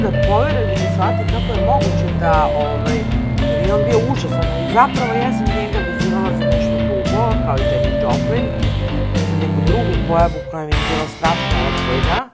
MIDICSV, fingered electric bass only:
0, 0, Header, 1, 3, 480
1, 0, Start_track
1, 0, Key_signature, -1, "minor"
1, 0, Tempo, 524934
1, 219, Time_signature, 4, 2, 24, 8
1, 11145, End_track
2, 0, Start_track
2, 0, Title_t, "Fingered electric bass"
2, 0, Program_c, 0, 33
2, 0, Note_on_c, 0, 29, 76
2, 213, Note_off_c, 0, 29, 0
2, 213, Note_on_c, 0, 31, 79
2, 442, Note_off_c, 0, 31, 0
2, 451, Note_on_c, 0, 31, 76
2, 681, Note_off_c, 0, 31, 0
2, 698, Note_on_c, 0, 43, 76
2, 1150, Note_off_c, 0, 43, 0
2, 1177, Note_on_c, 0, 31, 86
2, 1404, Note_off_c, 0, 31, 0
2, 1419, Note_on_c, 0, 31, 81
2, 1644, Note_off_c, 0, 31, 0
2, 1660, Note_on_c, 0, 31, 76
2, 1885, Note_off_c, 0, 31, 0
2, 1897, Note_on_c, 0, 28, 73
2, 2123, Note_off_c, 0, 28, 0
2, 2135, Note_on_c, 0, 26, 77
2, 2362, Note_off_c, 0, 26, 0
2, 2372, Note_on_c, 0, 26, 83
2, 2600, Note_off_c, 0, 26, 0
2, 2612, Note_on_c, 0, 26, 78
2, 2840, Note_off_c, 0, 26, 0
2, 2852, Note_on_c, 0, 26, 77
2, 3080, Note_off_c, 0, 26, 0
2, 3092, Note_on_c, 0, 26, 78
2, 3320, Note_off_c, 0, 26, 0
2, 3329, Note_on_c, 0, 26, 74
2, 3555, Note_off_c, 0, 26, 0
2, 3560, Note_on_c, 0, 33, 71
2, 3793, Note_off_c, 0, 33, 0
2, 3803, Note_on_c, 0, 35, 77
2, 4035, Note_off_c, 0, 35, 0
2, 4045, Note_on_c, 0, 36, 83
2, 4276, Note_off_c, 0, 36, 0
2, 4286, Note_on_c, 0, 36, 82
2, 4516, Note_off_c, 0, 36, 0
2, 4528, Note_on_c, 0, 36, 74
2, 4983, Note_off_c, 0, 36, 0
2, 4997, Note_on_c, 0, 36, 93
2, 5231, Note_off_c, 0, 36, 0
2, 5241, Note_on_c, 0, 36, 79
2, 5473, Note_off_c, 0, 36, 0
2, 5484, Note_on_c, 0, 36, 76
2, 5715, Note_off_c, 0, 36, 0
2, 5728, Note_on_c, 0, 36, 76
2, 5957, Note_off_c, 0, 36, 0
2, 5960, Note_on_c, 0, 26, 76
2, 6193, Note_off_c, 0, 26, 0
2, 6217, Note_on_c, 0, 26, 80
2, 6441, Note_off_c, 0, 26, 0
2, 6459, Note_on_c, 0, 26, 87
2, 6683, Note_off_c, 0, 26, 0
2, 6686, Note_on_c, 0, 26, 77
2, 6916, Note_off_c, 0, 26, 0
2, 6923, Note_on_c, 0, 26, 85
2, 7154, Note_off_c, 0, 26, 0
2, 7166, Note_on_c, 0, 26, 80
2, 7396, Note_off_c, 0, 26, 0
2, 7420, Note_on_c, 0, 33, 76
2, 7644, Note_off_c, 0, 33, 0
2, 7659, Note_on_c, 0, 26, 85
2, 7883, Note_off_c, 0, 26, 0
2, 7889, Note_on_c, 0, 31, 82
2, 8118, Note_off_c, 0, 31, 0
2, 8139, Note_on_c, 0, 31, 79
2, 8363, Note_off_c, 0, 31, 0
2, 8372, Note_on_c, 0, 43, 74
2, 8840, Note_on_c, 0, 33, 79
2, 8854, Note_off_c, 0, 43, 0
2, 9073, Note_off_c, 0, 33, 0
2, 9085, Note_on_c, 0, 37, 78
2, 9316, Note_off_c, 0, 37, 0
2, 9804, Note_on_c, 0, 26, 90
2, 10032, Note_off_c, 0, 26, 0
2, 10283, Note_on_c, 0, 36, 91
2, 10512, Note_off_c, 0, 36, 0
2, 10524, Note_on_c, 0, 29, 94
2, 10976, Note_off_c, 0, 29, 0
2, 11002, Note_on_c, 0, 26, 96
2, 11145, Note_off_c, 0, 26, 0
2, 11145, End_track
3, 0, Start_track
3, 0, Title_t, "Muted fingered electric bass strokes"
3, 10052, Note_on_c, 9, 29, 37
3, 10143, Note_off_c, 9, 29, 0
3, 11145, End_track
0, 0, End_of_file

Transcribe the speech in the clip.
da poverujem i da shvatim kako je moguće da, ovaj, da bi on bio užasan, ali zapravo ja sam njega vezivala za nešto drugo, kao i Janis Joplin, za neku drugu pojavu koja mi je bila strašno odbojna.